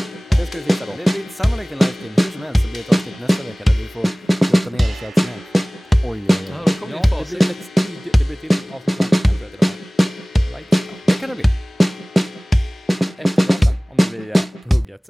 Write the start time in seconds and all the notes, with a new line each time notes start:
0.32 kick, ride
0.52 ride
0.69 snare, ride
1.06 snare, ride
1.43 kick, ride
1.81 snare, ride
2.18 snare, ride
2.55 kick, ride
2.75 ride
2.92 snare, ride
3.29 snare, ride
3.66 kick, ride
4.04 snare
4.29 snare
4.41 snare
4.54 snare
4.79 kick, crash
5.17 snare, ride
5.55 snare, ride
5.92 kick, ride
6.29 snare, ride
6.67 snare, ride
7.04 kick, ride
7.41 snare, ride
7.77 snare, ride
8.14 kick, ride
8.50 snare, ride
8.88 snare
9.00 snare
9.12 snare
9.25 kick, ride
9.62 snare, ride
9.99 snare, ride
10.35 kick, ride
10.72 snare, ride
11.08 snare, ride
11.44 kick, ride
11.80 snare, ride
12.16 snare, ride
12.52 kick, ride
12.89 snare
13.01 snare
13.25 snare
13.38 snare
13.49 snare
13.62 kick, closed hi-hat
13.99 snare, closed hi-hat
14.35 snare, closed hi-hat
14.71 kick, closed hi-hat